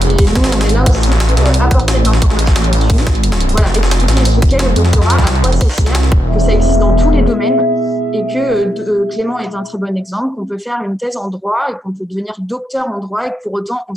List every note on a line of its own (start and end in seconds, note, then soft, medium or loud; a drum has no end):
0.00 0.17 F1 loud
0.00 0.84 B3 medium
0.00 6.08 E5 medium
0.00 closed hi-hat medium
0.10 closed hi-hat soft
0.18 0.34 E1 loud
0.18 kick loud
0.18 closed hi-hat medium
0.18 open hi-hat medium
0.27 snare soft
0.27 closed hi-hat soft
0.35 0.85 G#1 loud
0.35 kick loud
0.35 snare loud
0.35 closed hi-hat medium
0.44 snare loud
0.44 closed hi-hat medium
0.44 closed hi-hat soft
0.52 snare loud
0.52 closed hi-hat medium
0.61 snare loud
0.61 closed hi-hat medium
0.69 closed hi-hat medium
0.86 1.36 A1 medium
0.86 3.55 C4 medium
0.86 3.55 A4 medium
0.86 kick loud
0.86 closed hi-hat medium
0.95 snare soft
1.03 closed hi-hat medium
1.12 snare medium
1.20 snare loud
1.20 closed hi-hat medium
1.29 closed hi-hat soft
1.37 1.70 C2 loud
1.37 snare medium
1.37 closed hi-hat medium
1.46 snare medium
1.46 closed hi-hat soft
1.54 closed hi-hat medium
1.71 2.04 A1 loud
1.71 kick loud
1.71 closed hi-hat medium
1.79 closed hi-hat soft
1.88 snare loud
1.88 closed hi-hat medium
2.05 2.54 A1 loud
2.05 closed hi-hat medium
2.13 snare soft
2.22 kick loud
2.22 closed hi-hat medium
2.30 snare soft
2.39 closed hi-hat medium
2.47 kick medium
2.47 snare medium
2.56 3.56 A1 loud
2.56 snare loud
2.56 closed hi-hat medium
2.64 closed hi-hat soft
2.73 closed hi-hat medium
2.81 closed hi-hat soft
2.90 kick loud
2.90 closed hi-hat medium
2.90 open hi-hat medium
2.98 snare soft
2.98 closed hi-hat soft
3.07 kick medium
3.07 snare loud
3.07 closed hi-hat medium
3.15 closed hi-hat soft
3.24 closed hi-hat medium
3.32 snare loud
3.32 closed hi-hat medium
3.40 closed hi-hat medium
3.49 closed hi-hat medium
3.57 4.07 F1 loud
3.57 6.09 A3 medium
3.57 6.09 F4 medium
3.57 kick loud
3.57 closed hi-hat loud
3.57 closed hi-hat medium
3.66 snare soft
3.74 closed hi-hat medium
3.83 snare medium
3.91 snare loud
3.91 closed hi-hat medium
4.00 closed hi-hat soft
4.08 4.41 A1 medium
4.08 snare medium
4.08 closed hi-hat medium
4.17 snare medium
4.17 closed hi-hat soft
4.25 closed hi-hat medium
4.42 4.75 F1 loud
4.42 kick loud
4.42 closed hi-hat medium
4.51 closed hi-hat soft
4.59 snare loud
4.59 closed hi-hat loud
4.59 closed hi-hat medium
4.76 5.26 F2 medium
4.76 closed hi-hat medium
4.85 snare soft
4.93 kick loud
4.93 closed hi-hat loud
4.93 closed hi-hat medium
5.02 snare soft
5.10 closed hi-hat medium
5.19 kick medium
5.19 snare medium
5.27 5.43 C2 loud
5.27 snare loud
5.27 closed hi-hat medium
5.35 closed hi-hat soft
5.44 5.60 F1 medium
5.44 closed hi-hat medium
5.52 closed hi-hat soft
5.61 kick loud
5.61 closed hi-hat medium
5.61 open hi-hat medium
5.69 snare soft
5.78 6.11 C2 loud
5.78 kick loud
5.78 closed hi-hat medium
5.86 snare medium
5.86 closed hi-hat soft
5.95 snare loud
5.95 closed hi-hat loud
5.95 closed hi-hat medium
6.03 snare medium
6.12 7.26 E1 medium
6.12 9.63 B3 medium
6.12 9.63 G#4 medium
6.12 9.63 E5 medium
6.12 kick loud